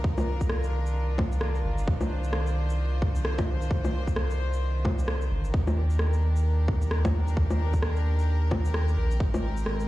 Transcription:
0.00 1.63 C2 medium
0.00 9.16 D#3 medium
0.00 5.50 D4 medium
0.00 5.50 F4 medium
0.00 1.84 A#4 medium
0.04 kick loud
0.18 low bongo medium
0.18 shaker soft
0.41 kick medium
0.41 shaker medium
0.49 cross-stick loud
0.63 shaker soft
0.86 shaker medium
1.18 kick loud
1.18 low bongo medium
1.32 shaker medium
1.41 cross-stick loud
1.55 shaker soft
1.65 1.86 G1 loud
1.78 shaker medium
1.87 3.47 C2 medium
1.87 5.50 C5 medium
1.87 kick loud
2.01 low bongo soft
2.01 shaker soft
2.24 shaker medium
2.33 cross-stick loud
2.47 shaker soft
2.70 shaker medium
3.02 kick loud
3.15 shaker medium
3.25 cross-stick loud
3.38 kick loud
3.38 low bongo medium
3.38 shaker soft
3.48 5.30 C2 medium
3.62 shaker medium
3.71 kick loud
3.85 low bongo soft
3.85 shaker soft
4.07 kick medium
4.07 shaker medium
4.16 cross-stick loud
4.30 shaker soft
4.53 shaker medium
4.85 kick loud
4.85 low bongo soft
4.99 shaker medium
5.08 cross-stick loud
5.22 shaker soft
5.31 5.52 G1 loud
5.44 shaker medium
5.54 7.13 D#2 medium
5.54 9.17 D4 medium
5.54 9.88 G4 medium
5.54 9.88 A#4 medium
5.54 kick loud
5.67 low bongo soft
5.67 shaker soft
5.90 shaker medium
5.99 cross-stick loud
6.13 shaker soft
6.36 shaker medium
6.68 kick loud
6.82 shaker medium
6.91 cross-stick loud
7.05 kick loud
7.05 low bongo medium
7.05 shaker soft
7.14 8.96 D#2 medium
7.28 shaker medium
7.37 kick loud
7.50 low bongo soft
7.50 shaker soft
7.73 kick medium
7.73 shaker medium
7.82 cross-stick loud
7.96 shaker soft
8.19 shaker medium
8.51 kick loud
8.51 low bongo medium
8.65 shaker medium
8.74 cross-stick loud
8.88 shaker soft
8.97 9.19 A#1 loud
9.11 shaker medium
9.20 9.88 G#1 loud
9.20 9.88 G#3 medium
9.20 9.88 C4 medium
9.20 kick loud
9.34 low bongo medium
9.34 shaker soft
9.57 shaker medium
9.66 cross-stick medium
9.80 shaker soft

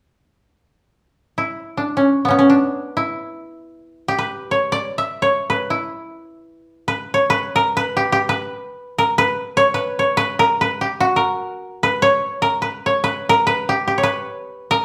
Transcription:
1.38 2.96 E4 medium
1.77 2.03 D4 medium
1.97 2.28 C#4 medium
2.25 2.30 B3 medium
2.25 2.38 C#4 medium
2.31 5.00 B3 medium
2.39 2.56 C#4 medium
2.50 4.57 D4 medium
2.97 5.23 E4 medium
4.08 6.12 G4 medium
4.18 5.49 B4 medium
4.51 4.78 C#5 medium
4.72 5.28 D5 medium
4.98 6.47 E5 medium
5.22 6.88 C#5 medium
5.50 6.87 B4 medium
5.70 7.97 E4 medium
6.88 6.94 B4 medium
7.14 8.80 C#5 medium
7.30 7.62 B4 loud
7.56 7.83 A#4 medium
7.77 8.29 B4 medium
7.97 8.12 G4 medium
8.12 8.18 G4 medium
8.29 9.04 B4 medium
8.98 9.24 A#4 medium
9.18 9.74 B4 loud
9.57 9.63 C#5 medium
9.74 10.17 B4 medium
9.99 11.65 C#5 medium
10.17 10.45 B4 medium
10.39 10.67 A#4 loud
10.61 11.22 B4 medium
10.81 10.87 G4 medium
11.00 13.12 F#4 medium
11.16 11.89 A#4 medium
11.83 12.48 B4 medium
12.02 12.86 C#5 loud
12.42 12.68 A#4 medium
12.62 12.68 B4 medium
12.86 13.97 C#5 medium
13.04 13.35 B4 medium
13.29 13.53 A#4 loud
13.47 14.03 B4 medium
13.69 13.87 G4 medium
13.88 14.85 G4 medium
13.98 14.85 C#5 medium
14.03 14.77 B4 medium
14.71 14.85 A#4 medium

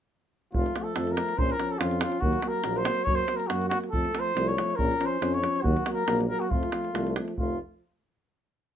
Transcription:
0.53 0.66 F1 medium
0.53 0.75 F3 soft
0.53 0.75 A3 medium
0.53 0.85 F4 medium
0.53 davul low medium
0.66 davul high soft
0.76 0.96 F3 medium
0.76 0.95 A3 soft
0.76 davul high medium
0.83 1.13 A4 medium
0.96 1.20 F2 medium
0.96 1.17 F3 medium
0.96 1.15 A3 medium
0.96 davul high medium
1.07 davul high soft
1.11 1.40 A#4 medium
1.16 1.37 F3 medium
1.16 1.36 A3 medium
1.16 davul high medium
1.29 davul high soft
1.37 1.50 A#1 medium
1.37 1.59 F3 medium
1.37 1.58 C#4 medium
1.37 1.53 C5 medium
1.37 davul low medium
1.50 1.73 A#4 medium
1.50 davul high soft
1.58 1.80 F3 medium
1.58 1.79 C#4 medium
1.58 davul high medium
1.71 1.80 A4 medium
1.79 2.04 F2 medium
1.79 2.01 F3 medium
1.79 2.00 C#4 medium
1.79 2.01 F4 medium
1.79 davul high medium
1.91 davul high soft
2.01 2.22 F3 soft
2.01 2.21 C#4 medium
2.01 2.22 F4 medium
2.01 davul high medium
2.12 davul high soft
2.20 2.34 D#2 medium
2.20 2.43 F#3 medium
2.20 2.42 A#3 medium
2.20 2.49 F#4 medium
2.20 davul low medium
2.33 davul high soft
2.42 2.63 F#3 medium
2.42 2.64 A#3 medium
2.42 davul high medium
2.48 2.78 A#4 medium
2.64 2.88 A#1 medium
2.64 2.85 F#3 medium
2.64 2.85 A#3 medium
2.64 davul high medium
2.77 3.06 C5 medium
2.85 3.06 F#3 medium
2.85 3.05 A#3 medium
2.85 davul high medium
2.96 davul high soft
3.04 3.19 F#2 medium
3.04 3.28 F#3 medium
3.04 3.27 A#3 medium
3.04 3.16 C#5 medium
3.04 davul low medium
3.15 3.38 C5 medium
3.15 davul high soft
3.28 3.49 F#3 medium
3.28 3.48 A#3 medium
3.28 davul high medium
3.36 3.49 A#4 medium
3.36 davul high soft
3.47 3.73 F#2 medium
3.47 3.71 F#3 medium
3.47 3.70 A#3 medium
3.47 3.68 F#4 medium
3.47 davul high medium
3.62 davul high soft
3.69 3.92 F#3 soft
3.69 3.91 A#3 soft
3.69 3.79 F#4 medium
3.69 davul high medium
3.84 davul high soft
3.90 4.05 F2 medium
3.90 4.13 F3 medium
3.90 4.13 A3 soft
3.90 4.21 A4 medium
3.90 davul low medium
4.05 davul high soft
4.14 4.34 F3 medium
4.14 4.34 A3 soft
4.14 davul high medium
4.19 4.50 C5 medium
4.34 4.59 C2 medium
4.34 4.55 F3 medium
4.34 4.55 A3 medium
4.34 davul high medium
4.48 4.77 C#5 medium
4.48 davul high soft
4.55 4.77 F3 medium
4.55 4.76 A3 medium
4.55 davul high medium
4.70 davul high soft
4.76 4.90 A#1 medium
4.76 4.97 F3 medium
4.76 4.98 C#4 medium
4.76 5.07 A#4 medium
4.76 davul low medium
4.91 davul high soft
4.98 5.20 F3 medium
4.98 5.20 C#4 medium
4.98 davul high soft
5.06 5.36 C5 medium
5.21 5.45 F2 medium
5.21 5.42 F3 medium
5.21 5.42 C#4 medium
5.21 davul high medium
5.34 5.63 C#5 medium
5.34 davul high soft
5.42 5.63 F3 medium
5.42 5.64 C#4 medium
5.42 davul high medium
5.56 davul high soft
5.62 5.75 D#2 medium
5.62 5.85 F#3 medium
5.62 5.85 A#3 medium
5.62 5.92 F#4 medium
5.62 davul low medium
5.77 davul high soft
5.86 6.07 F#3 medium
5.86 6.06 A#3 medium
5.86 davul high medium
5.93 6.20 A#4 medium
6.06 6.31 A#1 medium
6.06 6.29 F#3 medium
6.06 6.28 A#3 medium
6.06 davul high medium
6.21 davul high soft
6.29 6.51 F#3 medium
6.29 6.49 A#3 medium
6.29 6.41 A#4 medium
6.40 6.51 F#4 medium
6.40 davul high soft
6.50 6.64 F2 medium
6.50 6.72 F3 medium
6.50 6.72 A3 medium
6.50 7.16 F4 medium
6.50 davul low medium
6.63 davul high soft
6.72 6.94 F3 soft
6.72 6.92 A3 soft
6.72 davul high medium
6.84 davul high soft
6.93 7.18 C2 medium
6.93 7.14 F3 medium
6.93 7.15 A3 medium
6.93 davul high medium
7.07 davul high soft
7.15 7.37 F3 medium
7.15 7.36 A3 soft
7.15 davul high medium
7.28 davul high soft
7.37 7.58 F1 medium
7.37 7.59 F3 soft
7.37 7.58 A3 medium
7.37 7.58 F4 medium
7.37 davul low medium

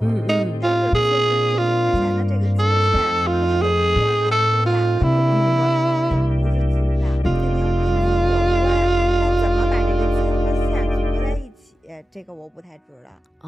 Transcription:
0.00 0.89 A2 medium
0.00 0.89 A3 medium
0.00 0.88 C4 medium
0.00 0.89 D#4 medium
0.00 0.88 G4 medium
0.29 0.42 D#4 medium
0.63 0.91 F4 medium
0.89 1.88 A#2 medium
0.89 2.89 A#3 medium
0.89 2.89 C4 medium
0.89 2.89 D4 medium
0.89 2.89 F4 medium
0.95 1.60 G#4 medium
1.58 2.24 F4 medium
1.93 2.90 G2 medium
2.59 3.29 A4 medium
2.91 3.92 F2 medium
2.91 4.98 A3 medium
2.91 4.98 C4 medium
2.91 4.98 D#4 medium
2.91 4.98 G5 medium
3.27 3.63 F4 medium
3.61 4.30 G#4 medium
3.96 4.97 A2 medium
4.31 4.63 A4 medium
4.66 5.05 F4 medium
5.00 6.07 C3 medium
5.00 7.21 A#3 medium
5.00 7.21 D4 medium
5.00 7.22 E4 medium
5.00 6.48 E4 medium
5.00 7.22 G4 medium
6.11 7.21 C2 medium
7.23 11.34 F1 medium
7.23 11.34 A3 medium
7.23 11.33 D4 medium
7.23 11.33 D#4 medium
7.23 11.35 F4 medium
7.23 11.34 G4 medium

